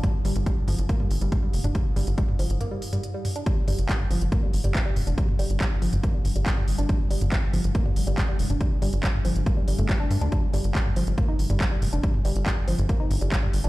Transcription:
<<
  \new Staff \with { instrumentName = "Synth arpeggio sound" } { \clef bass \time 4/4 \key g \minor \tempo 4 = 140 g16 r16 g16 r16 g16 r16 f16 r16 bes16 g16 r16 g16 r16 g16 r16 d'16 | g16 r16 g16 r16 g16 r16 f16 r16 bes16 g16 r16 g16 r16 g16 r16 d'16 | g16 r16 g16 r16 g16 r16 f16 r16 bes16 g16 r16 g16 r16 g16 r16 d'16 | g16 r16 g16 r16 g16 r16 f16 r16 bes16 g16 r16 g16 r16 g16 r16 d'16 |
g16 r16 g16 r16 g16 r16 f16 r16 bes16 g16 r16 g16 r16 g16 r16 d'16 | g16 r16 g16 r16 g16 r16 f16 r16 bes16 g16 g16 a16 g16 d'16 r16 d'16 | g16 r16 g16 r16 g16 r16 f16 r16 bes16 ees'16 r16 g16 r16 g16 r16 d'16 | g16 r16 g16 r16 g16 r16 f16 r16 bes16 ees'16 r16 g16 r16 g16 r16 d'16 | }
  \new Staff \with { instrumentName = "Synth drone" } { \clef bass \time 4/4 \key g \minor g,1~ | g,1 | g,1~ | g,1~ |
g,1~ | g,1~ | g,1~ | g,1 | }
  \new Staff \with { instrumentName = "Analog synth bass" } { \clef bass \time 4/4 \key g \minor r8 g,,16 g,,16 r8 g,,16 g,,16 r8 g,,16 g,,16 r8 f,,16 f,,16 | r8 g,,16 g,,16 r8 g,,16 g,,16 r2 | r8 g,,16 g,,16 r8 g,,16 g,,16 r8 g,,16 g,,16 r8 f,,16 f,,16 | r8 g,,16 g,,16 r8 g,,16 g,,16 r8 g,,16 g,,16 r8 g,,16 g,,16 |
r8 g,,16 g,,16 r8 g,,16 g,,16 r8 g,,16 g,,16 r8 f,,16 f,,16 | r8 g,,16 g,,16 r8 g,,16 g,,16 r8 g,,16 g,,16 r8 g,16 d,16 | r8 g,,16 g,,16 r8 g,,16 g,,16 r8 g,,16 g,,16 r8 f,,16 f,,16 | r8 g,,16 g,,16 r8 g,,16 g,,16 r8 g,,16 g,,16 r8 g,,16 g,,16 | }
  \new DrumStaff \with { instrumentName = "Drums" } \drummode { \time 4/4 <hh bd toml>8 hho16 <hh toml>16 <hh bd>8 <hho toml>16 hh16 <hh bd>16 toml16 hho16 hh16 <hh bd toml>8 hho16 <hh toml>16 | <hh bd>8 <hho toml>16 hh16 <hh bd>16 toml16 hho16 hh16 <hh toml>8 hho16 <hh toml>16 hh8 <hho toml>16 hh16 | <hh bd>8 <hho toml>16 hh16 <hc hh bd>16 toml16 hho16 hh16 <hh bd toml>8 hho16 <hh toml>16 <hc hh bd>8 <hho toml>16 hh16 | <hh bd>16 toml16 hho16 hh16 <hc hh bd toml>8 hho16 <hh toml>16 <hh bd>8 <hho toml>16 hh16 <hc hh bd>16 toml16 hho16 hh16 |
<hh bd toml>8 hho16 <hh toml>16 <hc hh bd>8 <hho toml>16 hh16 <hh bd>16 toml16 hho16 hh16 <hc hh bd toml>8 hho16 <hh toml>16 | <hh bd>8 <hho toml>16 hh16 <hc hh bd>16 toml16 hho16 hh16 <hh bd toml>8 hho16 <hh toml>16 <hc hh bd>8 <hho toml>16 hh16 | <hh bd>8 <hho toml>16 hh16 <hc hh bd>16 toml16 hho16 hh16 <hh bd toml>8 hho16 <hh toml>16 <hc hh bd>8 <hho toml>16 hh16 | <hh bd>16 toml16 hho16 hh16 <hc hh bd toml>8 hho16 <hh toml>16 <hh bd>8 <hho toml>16 hh16 <hc hh bd>16 toml16 hho16 hh16 | }
>>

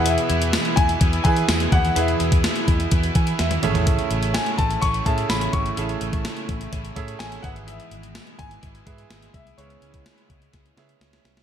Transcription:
<<
  \new Staff \with { instrumentName = "Grand piano" } { \time 4/4 \key e \major \tempo 4 = 126 e''4 r8 gis''4 gis''4 fis''8 | e''2 r2 | r4 gis''8 a''8 cis'''8 a''8 b''8 cis'''8~ | cis'''8 r2 r8 gis''8 fis''8 |
e''4 r8 gis''2 e''8 | cis''2 r2 | }
  \new Staff \with { instrumentName = "Grand piano" } { \time 4/4 \key e \major << { r1 | r2 r8 gis''8 e''4 | r1 | r1 |
r1 | r1 | } \\ { <e' gis' b'>4 r4. <e' gis' b'>4 r8 | <e' gis' b'>4. r2 <cis' e' gis' a' e''>8~ | <cis' e' gis' a' e''>4 r4. <cis' e' gis' a' e''>4 r8 | <cis' e' gis' a' e''>4. r4 <cis' e' gis' a' e''>4 <gis' b' e''>8~ |
<gis' b' e''>4 r4. <gis' b' e''>4 r8 | <cis' e' gis' b' e''>4. r4 <cis' e' gis' b' e''>4 r8 | } >> }
  \new Staff \with { instrumentName = "Grand piano" } { \clef bass \time 4/4 \key e \major e4 r2 r8 e8~ | e4 r2 r8 a,8~ | a,4 r2 r8 a,8~ | a,4 r2 r8 gis,8~ |
gis,4 r2. | cis4. r2 r8 | }
  \new Staff \with { instrumentName = "Overdriven electric guitar" } { \time 4/4 \key e \major <e b e'>8 <b e'>4. <e b e'>2 | <e b e'>8 <b e'>4. <e b e'>4. <a, e a>8~ | <a, e a>8 <e a>4. <a, e a>2 | <a, e a>8 <e a>4. <a, e a>4. <e b e'>8~ |
<e b e'>2 <e b e'>2 | <cis gis cis'>8 <gis cis'>8 <cis gis cis'>4 <cis gis cis'>2 | }
  \new Staff \with { instrumentName = "Analog synth pad" } { \clef bass \time 4/4 \key e \major << { e'1~ | e'1~ | e'1~ | e'1~ |
e'1 | e'1 | } \\ { <b, e>1~ | <b, e>2.~ <b, e>8 <cis a>8~ | <cis a>1~ | <cis a>2.~ <cis a>8 <b, e gis>8~ |
<b, e gis>1 | <cis gis b>1 | } >> }
  \new Staff \with { instrumentName = "Fingered electric bass" } { \clef bass \time 4/4 \key e \major e,8 e,8. r16 e,8 e,8 e8 e,8 dis,8 | e,8 e,8. r16 e,8 e,8 e8 e,8 a,,8~ | a,,8 a,,8. r16 a,,8 a,,8 a,8 a,,8 gis,,8 | a,,8 a,,8. r16 a,,8 a,,8 a,8 a,,8 gis,,8~ |
gis,,8 gis,,8. r16 gis,,8 gis,,8 gis,8 gis,,8 bis,,8 | cis,8 cis,8. r16 cis,8 cis,8 cis8 cis,8 bis,,8 | }
  \new DrumStaff \with { instrumentName = "Drums" } \drummode { \time 4/4 hh16 hh16 hh16 hh16 <hh sn tamb>16 hh16 <hh bd>16 hh16 <hh bd>16 hh16 <hh bd>16 hh16 <hh sn tamb>16 hh16 <hh bd>16 hh16 | hh16 hh16 hh16 <hh bd>16 <hh sn tamb>16 hh16 <hh bd>16 hh16 <hh bd>16 hh16 <hh bd>16 hh16 <hh sn>16 <hh tommh>16 <hh toml>16 <hh tomfh>16 | <hh bd>16 hh16 hh16 hh16 <hh sn tamb>16 hh16 <hh bd>16 hh16 <hh bd>16 hh16 <hh bd>16 hh16 <hh sn tamb>16 hh16 <hh bd>16 hh16 | hh16 hh16 hh16 <hh bd>16 <hh sn tamb>16 hh16 <hh bd>16 hh16 <hh bd>16 hh16 <hh bd>16 hh16 <hh sn tamb>16 hh16 <hh bd>16 hh16 |
hh16 hh16 hh16 hh16 <hh sn tamb>16 hh16 <hh bd>16 hh16 <hh bd>16 hh16 <hh bd>16 hh16 <hh sn tamb>16 hh16 <hh bd>16 hh16 | hh16 hh16 hh16 <hh bd>16 <hh sn tamb>16 hh16 <hh bd>16 hh16 <hh bd sn>16 hh16 <hh sn>16 hh16 <hh sn>16 <hh sn>16 <hh sn>16 <hh sn>16 | }
>>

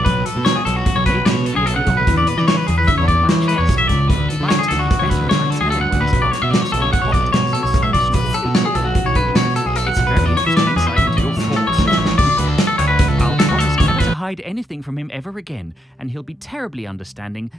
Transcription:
<<
  \new Staff \with { instrumentName = "Clean electric guitar" } { \time 5/4 \key b \dorian \tempo 4 = 148 b'8 a'8 cis''16 gis'16 a'16 fis'8 cis''16 b'8 cis''8 a'16 gis'16 a'16 fis''8 b'16~ | b'16 d''16 b'16 d''16 cis''16 b'16 gis'16 b'16 e''16 cis''16 d''8 cis''8 b'16 cis''8 e''16 d''8 | b'8 a'8 cis''16 gis'16 a'16 fis'8 cis''16 b'8 cis''8 a'16 gis'16 a'16 fis''8 b'16~ | b'16 d''16 cis''16 e''16 d''16 cis''16 a'16 cis''16 fis''16 cis''16 d''8 cis''8 a'16 cis''8 e''16 d''8 |
b'8 a'8 cis''16 gis'16 a'16 fis'8 cis''16 b'8 cis''8 a'16 gis'16 a'16 fis''8 b'16~ | b'16 d''16 cis''16 e''16 d''16 b'16 gis'16 b'16 e''16 cis''16 d''8 cis''8 a'16 cis''8 e''16 cis''8 | \key d \major d''8 b'16 a'8 a'16 cis''16 b'8 a'16 fis'8 a'16 fis'16 a'8 cis''16 a'16 b'8 | }
  \new Staff \with { instrumentName = "Picked electric bass" } { \clef bass \time 5/4 \key b \dorian b,,8 r16 b,8 r16 b,,8 r16 b,,8. b,8. b,,8. b,,8 | e,8 r16 e8 r16 e,8 r16 e,8. e8. e,16 b,,8 cis,8 | d,8 r16 d8 r16 d,8 r16 d,8. d8. d,8. d,8 | b,,8 r16 b,8 r16 b,,8 r16 b,,8. b,8. b,,8. b,,8 |
b,,8 r16 b,8 r16 b,,8 r16 b,,8. b,8. b,,8. b,,8 | e,8 r16 e8 r16 e,16 r16 a,,16 a,,8. a,8. a,,8. a,,8 | \key d \major d,16 r16 d,8 r8 d,8. cis,8 d8 d,8. d,16 a,,8. | }
  \new DrumStaff \with { instrumentName = "Drums" } \drummode { \time 5/4 <hh bd>8 hh8 <hh sn>8 hh8 <hh bd>8 <hh bd sn>8 <hh sn>8 hh8 hh8 <hh bd>8 | <hh bd>8 hh8 <hh sn>8 hh8 <hh bd sn>8 <hh bd>8 <hh sn>8 hh8 <hh bd>8 <hh bd sn>8 | <hh bd>8 hh8 <hh sn>8 <hh sn>8 <hh bd sn>8 <hh bd>8 <hh sn>8 <hh sn>8 hh8 <hh bd>8 | <hh bd>8 <hh sn>8 <hh sn>8 hh8 <hh bd>8 <hh bd>8 <hh sn>8 hh8 <hh bd>8 <hh bd>8 |
<hh bd>8 hh8 <hh sn>8 hh8 <hh bd>8 <hh bd>8 <hh sn>8 hh8 hh8 <hh bd sn>8 | <hh bd>8 <hh sn>8 <hh sn>8 <hh sn>8 <hh bd>8 <hh bd>8 \tuplet 3/2 { sn8 sn8 r8 <bd sn>8 sn8 sn8 } | <cymc bd>8 hh8 <hh sn>8 hh8 <hh bd sn>8 <hh bd>8 <hh sn>8 hh8 <hh bd>8 <hh bd sn>8 | }
>>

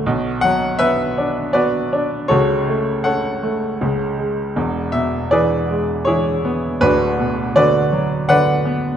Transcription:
<<
  \new Staff \with { instrumentName = "Grand piano" } { \time 3/4 \key b \dorian \tempo 4 = 80 << { r8 fis''8 e''4 d''4 | cis''4 fis''4. r8 | r8 e''8 d''4 cis''4 | b'4 d''4 fis''8. r16 | } \\ { r4 b'4 <fis' b'>4 | <fis' a'>4 <a' cis''>4. r8 | r4 <gis' b'>4 <e' gis'>4 | <d' fis'>4 <fis' b'>4 <b' d''>4 | } >> }
  \new Staff \with { instrumentName = "Grand piano" } { \clef bass \time 3/4 \key b \dorian <b,, b,>8 fis8 b8 d'8 b8 d'8 | <cis, cis>8 a8 cis'8 a8 <cis, cis>8 gis8 | <e,, e,>8 b,8 e8 gis8 e8 b8 | <d,, d,>8 b,8 d8 fis8 d8 b8 | }
>>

